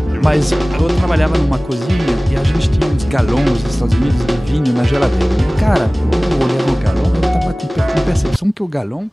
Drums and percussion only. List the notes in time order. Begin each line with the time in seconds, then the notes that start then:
0.24 kick, open hi-hat
0.34 snare
0.42 snare, open hi-hat
0.52 snare
0.60 snare, open hi-hat
0.71 snare
0.79 kick, open hi-hat
0.89 snare, open hi-hat
0.97 kick, open hi-hat
1.08 snare
1.16 kick, open hi-hat
1.26 snare
1.34 snare, open hi-hat
1.53 open hi-hat
1.71 open hi-hat
1.81 snare
1.90 kick, open hi-hat
2.00 snare
2.08 snare, open hi-hat
2.18 snare
2.26 kick, open hi-hat
2.36 snare
2.45 kick, open hi-hat
2.55 snare
2.63 kick, open hi-hat
2.73 kick
2.81 snare, open hi-hat
2.91 kick
3.00 open hi-hat
3.18 kick, open hi-hat
3.28 snare
3.37 snare, open hi-hat
3.47 snare
3.55 open hi-hat
3.65 snare
3.73 open hi-hat
3.92 kick, open hi-hat
4.02 snare
4.10 kick, open hi-hat
4.20 snare
4.29 snare, open hi-hat
4.47 open hi-hat
4.66 open hi-hat
4.76 snare
4.84 kick, open hi-hat
4.94 snare
5.02 snare, open hi-hat
5.12 snare
5.21 snare, open hi-hat
5.31 snare
5.39 kick, open hi-hat
5.49 snare
5.58 kick, open hi-hat
5.68 kick
5.76 snare, open hi-hat
5.86 kick
5.94 open hi-hat
6.13 snare, open hi-hat
6.23 snare, open hi-hat
6.31 snare, open hi-hat
6.41 snare, open hi-hat
6.49 snare, open hi-hat
6.59 snare, open hi-hat
6.68 snare, open hi-hat
6.86 kick, open hi-hat
6.96 snare
7.05 kick, open hi-hat
7.15 snare
7.23 snare, open hi-hat
7.41 open hi-hat
7.60 open hi-hat
7.70 snare
7.78 kick, open hi-hat
7.88 snare
7.97 snare, open hi-hat
8.07 snare
8.15 kick, open hi-hat
8.25 snare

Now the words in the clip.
Que Mas bancada. eu trabalhava numa cozinha e a gente tinha uns galões nos Estados Unidos de vinho na geladeira, né? Cara, eu olhava o galão e eu tava com, per- com percepção que o galão